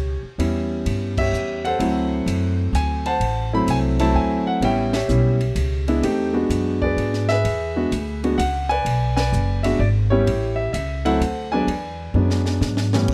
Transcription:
Already playing: C#2 G4 C#5
0.23 muted upright bass stroke
0.38 E2 G3 B3 C#4 E4, ride
0.86 G2, ride
1.18 G4 C#5 E5, kick, crash
1.33 E2, hi-hat pedal
1.65 A4 C5 F#5, ride
1.79 D2 F#3 A3 C4 E4, ride
2.26 F#2, hi-hat pedal, ride
2.73 D2 G#5, hi-hat pedal, ride
3.06 C5 F#5 A5, ride
3.20 A1, ride
3.53 F#3 A3 C4 E4 B5
3.67 C2 G#5, hi-hat pedal, ride
3.99 F#3 A3 C4 E4 A5, ride
4.14 D2 G#5
4.47 F#5
4.61 A1 G3 B3 C#4 E4 C#5 G5, ride
4.65 E5
4.93 G4 C#5 E5, snare, ride
5.08 B1 G3 B3 C#4 E4, hi-hat pedal
5.41 ride
5.55 C#2, hi-hat pedal, ride
5.88 G#3 B3 D4 E4, ride
6.03 E2 A3 C4 D#4 G4, ride
6.34 G#3 B3 D4 F#4
6.50 F#2, hi-hat pedal, ride
6.82 G#4 B4 D5, kick
6.96 G#2, ride
7.13 snare
7.29 G#4 B4 E5, snare
7.44 E2, ride
7.76 G#3 B3 D4 F#4
7.91 D2, hi-hat pedal, ride
8.23 G#3 B3 D4 F#4, ride
8.38 C#2 F#5, hi-hat pedal, ride
8.69 B4 D5 G#5, ride
8.85 B1, ride
9.17 B4 D5 G#5, snare, ride
9.33 F#1, hi-hat pedal
9.63 G#3 B3 D4 F#4 E5, ride
9.79 G#1 D5
10.10 G3 B3 C#4 E4 G4 C#5
10.26 A1, ride
10.56 E5
10.73 C#2 E5, hi-hat pedal, ride
11.05 F#3 A3 C4 E4 A4 C5 F#5, ride
11.20 D2, hi-hat pedal, ride
11.52 F#3 G#3 B3 D4 B4 D5 G#5
11.67 E2, ride
12.14 F#2 F#3 G#3 B3 D4
12.30 snare
12.46 snare
12.61 G#2, snare, hi-hat pedal
12.77 snare
12.93 A2 E3 G3 B3 C#4, snare
13.08 A2, kick, crash

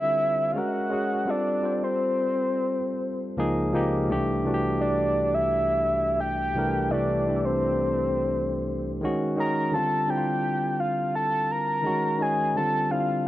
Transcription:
Already playing: D3 G3 C4 F4 A4 C5 E5
0.52 G#3 C#4 F5
0.56 F#4 A#4 F#5
0.89 G#3 C#4 F#4 G#4
1.25 G3 C4 F4 A4
1.30 D5
1.62 G3 C4 F4 C5
1.84 C5
3.37 C#2 F3 A#3 D#4 G#4
3.73 C#2 F3 A#3 D#4 G4
4.08 C2 E3 A3 D4 G4
4.44 C2 E3 A3 D4 F#4
4.54 G4
4.81 D5
5.34 E5
6.20 G5
6.55 C2 E3 A3 D4 A#4
6.91 C2 E3 A3 D4 G4 D5
7.26 C2 E3 A3 D4 G4
7.36 A4
7.45 C5
9.01 D#3 G#3 C#4 F#4
9.36 D#3 G#3 C#4 G#4
9.40 A#5
9.72 D3 G3 C4 F4 A5
10.07 D3 G3 C4 E4 G5
10.17 F4
10.80 F5
11.15 A5
11.51 A#5
11.83 D#3 G#3 C#4 F#4
12.19 D#3 G#3 C#4 G#5
12.23 D#4
12.55 D3 G3 C4 F4 A5
12.90 D3 G3 C4 E4 F5
13.00 F4

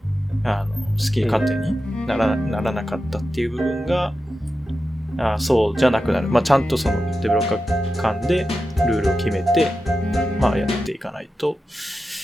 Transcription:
Already playing: C4 C5
0.03 G1
0.29 G#1 C4 C5
0.73 C4 C5
0.85 G#1
0.99 C4 C5
1.39 C4 G#4 C5 D#5
1.67 C2 C4 C5
1.84 G3
1.94 A#3
2.08 C4 C5
2.21 D#2 A#3 C4 G4 A#4 D#5
2.37 G3
2.90 C4 G4
3.03 D#2
3.18 C4 G4
3.58 C4 G4 A#4 D#5
3.84 D2 C4 G4
4.27 C4 G4
4.41 D2
4.66 D#2 C4 G4
5.08 C4 G4
5.22 D#2
5.36 C4 G4
5.75 C4 G4 A#4 D#5
5.92 C4
6.02 D#2 A#3 C4 G4
6.19 G3
6.31 F3
6.45 D#3 C4 G4
6.59 D#2
6.84 F2 G4 G#4 C5 F5, kick, shaker
7.13 shaker
7.28 G#4 C5 F5
7.40 snare, shaker
7.67 F2 G4 G#4 C5 F5, kick, shaker
7.83 snare
7.94 G4 G#4 C5 F5, shaker
8.21 D#2 G4 G#4 C5 F5, shaker
8.37 shaker
8.49 snare, shaker
8.76 D#2 G4 G#4 C5 F5, kick, shaker
8.92 shaker
9.04 F2 G4 G#4 C5 F5, kick, shaker
9.31 shaker
9.46 G#4 C5 F5, shaker
9.59 snare, shaker
9.85 F2 G4 G#4 C5 F5, kick, shaker
10.01 G#3
10.13 C4 G4 G#4 C5 F5, kick, shaker
10.28 G#3
10.40 C2 G4 G#4 C5 F5, kick, shaker
10.68 snare, shaker

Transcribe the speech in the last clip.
う、あの、好き勝手になら,、ならなかったっていう部分が、あそうじゃなくなる。まあ、ちゃんとそのデベロッカー間でルールを決めて、まあ、やっていかないと、